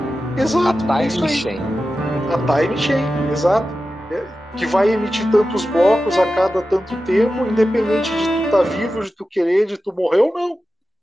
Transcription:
Already playing: D2 A2 C3 A3 C4 D4 F4 G4
0.18 B2 B3
0.38 A2 A3, frame drum
0.78 frame drum
1.18 B3, frame drum
1.57 A2 A3, frame drum
1.77 C3 C4
1.97 D3 D4, frame drum
2.16 C3 C4
2.37 B2 B3, frame drum
2.57 C3 C4
2.77 D3 D4, frame drum
3.15 frame drum
3.55 frame drum
3.75 frame drum
3.94 D2 A2
4.53 B3 B4
4.73 A3 A4
4.94 B3
5.13 A3 A4
5.32 B3 B4
5.53 C4 C5
5.71 D4 D5
6.10 F4 F5
6.90 B3 B4
7.08 A3 A4
7.28 B3 B4
7.42 B3 B4
7.47 A3 A4
7.76 C4 C5
7.86 D4 D5
8.05 E4 E5
8.44 D4 D5
8.64 D2 A2, frame drum
8.84 frame drum

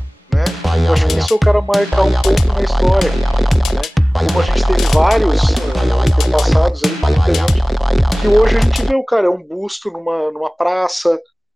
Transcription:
0.32 kick
0.46 snare, closed hi-hat
0.64 E2, snare
0.96 kick, closed hi-hat
1.10 closed hi-hat
1.28 closed hi-hat
1.42 kick, cross-stick
1.74 snare, closed hi-hat
1.92 B1
2.24 G#1, closed hi-hat
2.37 E1, kick, closed hi-hat
2.69 E1
2.88 kick
3.01 snare, closed hi-hat
3.33 E1
3.51 kick, closed hi-hat
3.65 closed hi-hat
3.83 closed hi-hat
3.97 kick
4.15 E2
4.29 E2, snare, closed hi-hat
4.47 E1
4.79 closed hi-hat
4.82 closed hi-hat
4.86 closed hi-hat
4.89 kick, closed hi-hat
4.93 closed hi-hat
5.11 G#1, cross-stick, closed hi-hat
5.43 kick
5.57 snare, closed hi-hat
5.75 B1, snare
6.07 kick, closed hi-hat
6.20 closed hi-hat
6.39 closed hi-hat
6.52 kick, cross-stick
6.84 snare, closed hi-hat
7.02 D2
7.16 E2, kick
7.34 closed hi-hat
7.48 E1, kick, closed hi-hat
7.80 E1
7.98 kick
8.12 snare, closed hi-hat
8.44 E1
8.62 kick, closed hi-hat
8.76 closed hi-hat

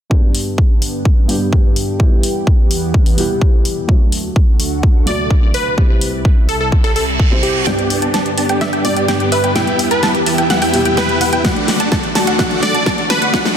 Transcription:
0.10 G2 D3 G3 B3 D4 G4, kick
0.35 open hi-hat
0.58 kick
0.82 open hi-hat
1.05 kick
1.28 G2 G3 B3 D4 G4, open hi-hat
1.53 kick
1.76 open hi-hat
1.99 E2 E3 G3 B3 E4 G4, kick
2.23 open hi-hat
2.47 kick
2.71 open hi-hat
2.94 kick
3.06 open hi-hat
3.17 G3 B3 E4 G4, open hi-hat
3.41 kick
3.65 open hi-hat
3.88 D2 D3 F#3 A3 D4 F#4, kick
4.12 open hi-hat
4.36 kick
4.60 open hi-hat
4.83 kick
5.06 F#3 A3 D4 F#4 D5, open hi-hat
5.30 kick
5.54 B4, open hi-hat
5.77 C2 C3 G3 C4 E4 G4, kick
6.01 open hi-hat
6.25 kick
6.49 A4, open hi-hat
6.61 A4
6.72 kick, reverse cymbal
6.84 A4, open hi-hat
6.96 A4, open hi-hat
7.19 kick
7.31 C3 G3 C4 E4 C5
7.43 G4, open hi-hat
7.65 G2 D3 G3 B3 D4 G4 D5 G5, snare, closed hi-hat, riser
7.79 closed hi-hat
7.90 open hi-hat
8.02 B3 D4 G4 D5 A5, closed hi-hat
8.14 B3 D4 G4 D5 A5, snare, closed hi-hat
8.26 closed hi-hat
8.38 B3 D4 G4 D5 A5, open hi-hat
8.49 B3 D4 G4 D5 G5, closed hi-hat
8.61 B3 D4 G4 D5 E5, snare, closed hi-hat
8.73 B3 D4 G4 D5 G5, closed hi-hat
8.83 G2 G3 B3 D4 G4 D5, open hi-hat
8.97 B3 D4 G4 D5 G5, closed hi-hat
9.08 B3 D4 G4 D5 G5, snare, closed hi-hat
9.20 closed hi-hat
9.32 B3 D4 G4 B4 D5 E5, open hi-hat
9.44 B3 D4 G4 D5 G5, closed hi-hat
9.54 E2 E3 G3 B3 E4 G4 E5 G5, snare, closed hi-hat
9.67 closed hi-hat
9.79 open hi-hat
9.91 B3 E4 G4 B4 E5 A5, closed hi-hat
10.03 B3 E4 G4 E5 A5, snare, closed hi-hat
10.15 closed hi-hat
10.26 B3 E4 G4 E5 A5, open hi-hat
10.38 B3 E4 G4 E5 G5, closed hi-hat
10.50 B3 E4 G4 E5 F#5, snare, closed hi-hat
10.62 B3 E4 G4 E5 G5, open hi-hat
10.72 G3 B3 E4 G4, open hi-hat
10.85 B3 E4 G4 E5 G5, closed hi-hat
10.97 B3 E4 G4 B4 E5 G5, snare, closed hi-hat
11.09 closed hi-hat
11.21 B3 E4 G4 E5 F#5, open hi-hat
11.33 B3 E4 G4 E5 G5, closed hi-hat
11.43 D2 D3 F#3 A3 D4 F#4 D5 F#5, kick, snare, closed hi-hat
11.56 closed hi-hat
11.68 snare, open hi-hat
11.80 A3 D4 F#4 D5 A5, closed hi-hat
11.92 A3 D4 F#4 D5 A5, kick, snare, closed hi-hat
12.04 closed hi-hat
12.15 A3 D4 F#4 D5 A5, snare, open hi-hat
12.27 A3 D4 F#4 D5 F#5, closed hi-hat
12.38 F#3 A3 D4 F#4 D5 F#5, kick, snare, closed hi-hat
12.51 closed hi-hat
12.63 D5, snare, open hi-hat
12.74 A3 D4 F#4 D5 A5, closed hi-hat
12.86 A3 D4 F#4 D5 A5, kick, snare, closed hi-hat
12.98 closed hi-hat
13.10 A3 D4 F#4 B4 D5 A5, snare, open hi-hat
13.22 A3 D4 F#4 D5 F#5, closed hi-hat
13.32 C2 C3 F#3 A3 D4 E4 F#4 D5 F#5, kick, snare, closed hi-hat
13.45 snare, closed hi-hat

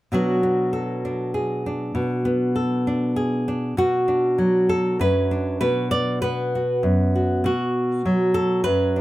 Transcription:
0.12 B2 F#3 B3 D4 F#4
0.43 B3
0.73 A4
1.05 D4
1.34 G#4
1.66 D4
1.95 B2
2.25 B3
2.56 A4
2.87 D4
3.16 G#4
3.48 D4
3.77 B2 F#4
4.08 D4
4.38 F#3
4.69 A4
4.99 F#2 B4
5.31 D4
5.61 B2 B4
5.91 D5
6.22 B3 B4
6.55 F#4
6.83 F#2
7.15 F#4
7.44 B2 F#4
8.05 F#3
8.34 A4
8.64 F#2 B4
8.96 D4

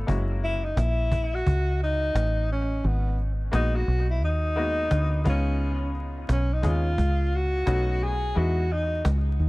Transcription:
0.07 F#1 G#3 A#3 C#4 E4 F#4, cajon bass
0.43 E4, cajon slap
0.64 D#4
0.77 A#1 E4, cajon slap
1.12 cajon bass
1.35 F#4
1.47 C#2, cajon bass
1.82 D#4, cajon slap
2.15 A1, cajon slap
2.50 C#4, cajon slap
2.84 G#1 B3, cajon slap
3.18 cajon slap
3.51 A#1 G#3 A#3 B3 D#4 F#4, cajon slap
3.75 F#4
3.88 B1, cajon slap
4.10 E4
4.23 D#2 D#4, cajon slap
4.55 G#3 A#3 B3 D#4 F#4, cajon slap
4.91 D2, cajon slap
5.24 C#2 G#3 B3 C#4 D#4 F4, cajon bass
5.29 C#4
5.61 cajon slap
5.95 cajon slap
6.29 B1 C#4, cajon slap
6.53 D#4
6.62 D#2 G#3 B3 C#4 D#4 G#4, cajon bass
6.66 F4
6.98 C#2, cajon bass
7.32 F#4, cajon slap
7.66 B1 A3 B3 C#4 D#4 F#4, cajon slap
8.01 G#4, cajon slap
8.35 E2 G#3 B3 D#4 E4 F#4, cajon slap
8.71 D#4, cajon slap
9.05 C#2, cajon slap
9.39 D#2, cajon slap

